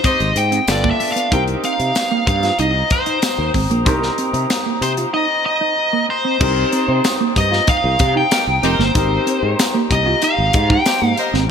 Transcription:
Already playing: A#3 C4 D#4 G4
0.04 C4 D#4 G4 C5 D#5, kick, closed hi-hat
0.20 G#1, closed hi-hat
0.35 G#2 G5, muted clean electric guitar stroke, closed hi-hat
0.51 C4, closed hi-hat
0.67 G1 B3 D4 F4 A4 D5, snare, closed hi-hat, tambourine
0.83 A#3, kick
0.90 E5
1.00 muted clean electric guitar stroke, open hi-hat
1.12 B3 F5
1.16 closed hi-hat
1.31 C2 C4 D#4 G4 A#4 C5 G5 A#5 D#6, kick, closed hi-hat
1.48 closed hi-hat
1.63 C4 F5, closed hi-hat
1.79 C3, muted clean electric guitar stroke, closed hi-hat
1.95 snare, closed hi-hat, tambourine
2.11 A#3
2.27 G2 F5, muted clean electric guitar stroke, kick, closed hi-hat
2.43 F4, snare, closed hi-hat
2.59 C2 D#4 D#5, closed hi-hat
2.90 C5, muted clean electric guitar stroke, kick, closed hi-hat
3.06 D#4, closed hi-hat
3.22 muted clean electric guitar stroke, snare, closed hi-hat, tambourine
3.38 D#2
3.54 G#1 C4, kick, open hi-hat
3.70 A#1 A#3, closed hi-hat
3.85 C2 C4 D#4 G4 A#4, kick, closed hi-hat
4.03 snare
4.18 C4, closed hi-hat
4.33 C3, muted clean electric guitar stroke, closed hi-hat
4.50 snare, closed hi-hat, tambourine
4.66 A#3
4.81 C3 C5, muted clean electric guitar stroke, closed hi-hat
4.97 F4, closed hi-hat
5.13 D#4 D#5
5.45 D#5, muted clean electric guitar stroke
5.61 D#4
5.93 A#3
6.09 C5, muted clean electric guitar stroke
6.25 C4
6.40 C2 C4 D#4 G4 A#4 C5 G5 A#5 D#6, kick, crash
6.72 C4, closed hi-hat
6.88 C3, muted clean electric guitar stroke
7.04 snare, closed hi-hat, tambourine
7.20 A#3
7.36 G2 D#5, muted clean electric guitar stroke, kick, closed hi-hat
7.51 F4, snare
7.67 D#4 F5, kick, closed hi-hat
7.84 C2
7.99 C3, muted clean electric guitar stroke, kick, closed hi-hat
8.15 D#4 G5
8.31 D#4 G4 A#4, muted clean electric guitar stroke, snare, closed hi-hat, tambourine
8.47 C2
8.63 F1 C4 D#4 G4 A#4 C5, closed hi-hat
8.79 G1 A#3, snare
8.94 G#1 C4 D#4 G4 A#4, kick, closed hi-hat
9.26 C4, closed hi-hat
9.43 G#2, muted clean electric guitar stroke
9.59 snare, closed hi-hat, tambourine
9.74 A#3
9.90 C2 D#5, muted clean electric guitar stroke, kick, closed hi-hat
10.06 F4
10.22 D#4 F5, closed hi-hat
10.38 G#1
10.53 G#2, muted clean electric guitar stroke, kick, closed hi-hat
10.70 D#4 G5, kick
10.86 D#4 G4 C5, snare, closed hi-hat, tambourine
11.02 G#2 A#3
11.17 A#4 C5 D#5, muted clean electric guitar stroke, closed hi-hat
11.33 G#1 C4, snare

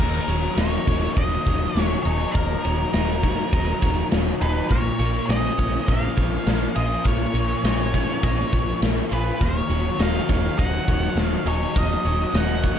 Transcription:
Already playing: A#4
0.00 D#1 D#2 A#4
0.28 D#1 F#3 C#5, ride
0.54 D#1 A#3 D#4 C#5, ride
0.58 D#5, snare
0.86 D#1 D#3 A#3 C#5, kick, ride
1.14 D#1 F#3 D#5, kick, ride
1.45 D#1 D#3 C#5, kick, ride
1.75 D#1 F#3, snare, ride
1.80 C#5
2.03 D#1 D#4 G#4 C#5, ride
2.32 D#1 D#2 A#4, kick, ride
2.65 D#1 F#3 C#5, ride
2.93 D#1 A#3 D#4 D#5, snare, ride
3.23 D#3 A#3 C#5, kick, ride
3.52 D#1 F#3 D#5, kick, ride
3.82 D#1 D#3 C#5, kick, ride
4.10 D#1 F#3, snare, ride
4.41 D#1 D#4 G#4 B4, ride
4.69 A#1 A#2 A#4 C#5, kick, ride
4.99 A#1 A#3 C#5, ride
5.27 A#1 C#4 F4 D#5, snare, ride
5.45 snare
5.58 A#1 F3 C#4 C#5, kick, ride
5.86 A#1 A#3 D#5 F5, kick, ride
6.17 A#1 F3 C#5, kick, ride
6.47 A#1 A#3, snare, ride
6.75 A#1 F4 G#4 D#5, ride
7.04 A#1 A#2 A#4 C#5, kick, ride
7.33 A#1 A#3 C#5, ride
7.63 A#1 C#4 F4 D#5, snare, ride
7.92 F3 C#4 C#5, kick, ride
8.21 A#1 A#3 D#5, kick, ride
8.49 A#1 F3 C#5, kick, ride
8.81 A#1 A#3, snare, ride
9.11 A#1 F4 G#4 B4, ride
9.40 D#1 D#2 A#4 C#5, kick, ride
9.69 D#1 F#3 C#5, ride
9.99 D#1 A#3 D#4 D#5 F5, snare, ride
10.28 D#1 D#3 A#3 C#5, kick, ride
10.59 D#1 F#3 D#5 F#5, kick, ride
10.88 D#1 D#3 C#5, kick, ride
11.15 D#1 F#3, snare, ride
11.21 F5
11.45 D#1 D#4 G#4 C#5, ride
11.76 D#1 D#2 A#4 D#5, kick, ride
12.05 D#1 F#3 C#5, ride
12.34 D#1 A#3 D#4 D#5 F#5, snare, ride
12.63 D#3 A#3 C#5, kick, ride

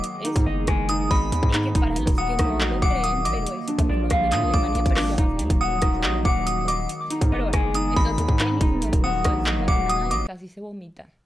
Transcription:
Already playing: D#3
0.04 G#3 B3 G#4, closed hi-hat
0.25 D#4, closed hi-hat
0.36 G#2, kick, closed hi-hat
0.46 F#1 D#5
0.67 F#1 G#5, kick, cross-stick, closed hi-hat
0.89 D#4 D#6, closed hi-hat
1.11 G#1 D#5 B5, kick
1.32 D#2, closed hi-hat
1.43 G#2, kick
1.54 D#4, clap, closed hi-hat
1.75 D#1 D#3 F#3 A#3 D#4 F#4, kick, closed hi-hat
1.96 A#1, closed hi-hat
2.07 D#1, kick, closed hi-hat
2.18 F#5 D#6
2.39 A#1 D#4, kick, cross-stick, closed hi-hat
2.61 D#5, clap
2.72 F#1
2.82 D#1 F#5 D6, kick
3.04 D#6, closed hi-hat
3.25 A#1 D#5 D6, closed hi-hat
3.36 D#1
3.46 D3 F3 F4, closed hi-hat
3.68 D4, closed hi-hat
3.79 A#1, kick, closed hi-hat
3.89 A#1 D5
4.10 A#1 F5, kick, cross-stick, closed hi-hat
4.32 A#2 D4 D#6, clap, closed hi-hat
4.43 A#1
4.54 A#1 D5 D6, kick
4.75 A#1, closed hi-hat
4.86 G#1, kick, closed hi-hat
4.97 D4, cross-stick, clap, open hi-hat
5.18 D#1 D#3 F#3 D#4 F#4, kick, closed hi-hat
5.39 D#2, closed hi-hat
5.50 D#1, kick, closed hi-hat
5.61 F#5 D#6
5.82 D#1 D#4, kick, cross-stick, closed hi-hat
6.04 A#1 D#5, clap
6.25 D#1 F#5 D6, kick
6.47 D#6, closed hi-hat
6.68 D#5 D6, closed hi-hat
6.89 G#3 B3 G#4, closed hi-hat
7.10 D#4, closed hi-hat
7.21 G#2, kick, closed hi-hat
7.32 F#1 D#5
7.53 F#1 G#5, kick, cross-stick, closed hi-hat
7.74 D#4 D#6, closed hi-hat
7.96 G#1 D#5 B5, kick
8.18 D#2, closed hi-hat
8.29 G#2, kick
8.39 D#4, clap, closed hi-hat
8.61 D#1 F#3 A#3 D#4 F#4, kick, closed hi-hat
8.82 A#1, closed hi-hat
8.93 D#1, kick, closed hi-hat
9.04 F#5 D#6
9.24 A#1 D#4, kick, cross-stick, closed hi-hat
9.46 D#5, clap
9.57 F#1
9.68 D#1 F#5 D6, kick
9.89 D#6, closed hi-hat
10.11 A#1 D#5 D6, closed hi-hat
10.22 D#1

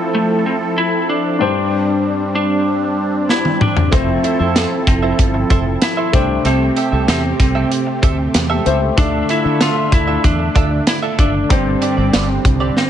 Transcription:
Already playing: F3 A3 C4 E4 A4 C5
0.15 A3
0.46 C4
0.78 E4
1.09 D4
1.39 G2 G3 D4 G4 C5
2.35 D4
3.29 E4, snare
3.45 high tom
3.61 D4, mid tom
3.77 floor tom
3.91 F1 F3 A3 C4 E4 A4 C5 E5, kick, closed hi-hat
4.24 E4 A4 C5 E5, closed hi-hat
4.39 F2 E4 A4 C5 E5
4.55 E4 A4 C5 E5, snare, closed hi-hat, tambourine
4.71 muted clean electric guitar stroke
4.87 F1 C4, muted clean electric guitar stroke, kick, closed hi-hat
5.03 E4 A4 C5 E5
5.19 G1, kick, closed hi-hat
5.34 muted clean electric guitar stroke
5.50 F1 E4 A4 C5 E5, kick, closed hi-hat
5.66 muted clean electric guitar stroke
5.82 E4, muted clean electric guitar stroke, snare, closed hi-hat, tambourine
5.97 E4 A4 C5 E5
6.12 C2 C3 A3 C4 D4 E4 G4 A4 C5 E5, kick, closed hi-hat
6.29 muted clean electric guitar stroke
6.45 C2 C4 G4 A4 E5, closed hi-hat
6.76 C4 G4 A4 E5, closed hi-hat
6.92 C2 C4 G4 A4 E5
7.08 E2 C4 G4 A4 E5, snare, closed hi-hat, tambourine
7.24 muted clean electric guitar stroke
7.39 C2 C4, muted clean electric guitar stroke, kick, closed hi-hat
7.55 C4 G4 A4 E5
7.71 muted clean electric guitar stroke, closed hi-hat
7.87 muted clean electric guitar stroke
8.02 D2 C4 G4 A4 E5, kick, closed hi-hat
8.18 muted clean electric guitar stroke
8.34 E2, muted clean electric guitar stroke, snare, closed hi-hat, tambourine
8.50 C4 G4 A4 E5
8.65 C#2 A3 C4 E4 G4 A4 C5 E5, closed hi-hat
8.81 muted clean electric guitar stroke
8.96 D2 D3 A3 D4 F4 A4 D5 E5, kick, closed hi-hat
9.29 D4 E4 F4 A4 E5, closed hi-hat
9.45 D3 D4 F4 A4 E5
9.60 D4 F4 A4 E5, snare, closed hi-hat, tambourine
9.76 muted clean electric guitar stroke
9.92 D2 E4, muted clean electric guitar stroke, kick, closed hi-hat
10.08 D4 F4 A4 E5
10.24 E2 D4, kick, closed hi-hat
10.39 muted clean electric guitar stroke
10.55 D2 D4 F4 A4 E5, kick, closed hi-hat
10.71 muted clean electric guitar stroke
10.87 E4, muted clean electric guitar stroke, snare, closed hi-hat, tambourine
11.02 D4 F4 A4 E5
11.18 F#1 D4 F4 A4 E5, kick, closed hi-hat
11.34 muted clean electric guitar stroke
11.49 G1 G2 G3 C4 D4 G4 C5 D5, kick, closed hi-hat
11.81 C4 D4 G4 D5, closed hi-hat
11.97 G1 C4 D4 G4 D5
12.13 G1 C4 D4 G4 D5, snare, closed hi-hat, tambourine
12.29 muted clean electric guitar stroke
12.45 C2, muted clean electric guitar stroke, kick, closed hi-hat
12.60 C4 D4 G4 D5
12.77 C4, snare

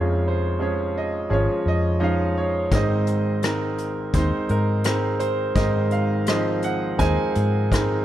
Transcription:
Already playing: F1 F2 F3 G#3 C#4 F4 G#4 C#5
0.28 C5
0.59 F3 G#3 C#4 G#4 C#5
0.98 D#5
1.30 G#1 F3 G#3 C#4 G#4 C#5
1.34 F4 G#4
1.66 F2 D#5
2.00 F3 G#3 C#4 D#4 F5
2.38 C#5
2.71 G#1 G#2 G#3 C4 D#4 A#4 D#5, kick, closed hi-hat
2.76 A#4 C5
3.07 closed hi-hat
3.42 G#3 C4 D#4 A#4, cross-stick, closed hi-hat
3.78 closed hi-hat
4.13 D#2 G#3 C4 D#4 C5, kick, closed hi-hat
4.19 D#4
4.49 G#2 A#4, closed hi-hat
4.84 G#3 C4 D#4 A#4, cross-stick, closed hi-hat
5.20 C5, closed hi-hat
5.55 G#1 G#2 G#3 C4 D#4 A#4 C5 D#5, kick, closed hi-hat
5.91 F5, closed hi-hat
6.26 F3 G#3 C4 D#4 D#5, cross-stick, closed hi-hat
6.62 F#5, closed hi-hat
6.98 D#2 G#3 C4 D#4 A#4 C5 D#5 G#5, kick, closed hi-hat
7.35 G#2, closed hi-hat
7.71 G#3 C4 D#4 A#4, kick, cross-stick, closed hi-hat

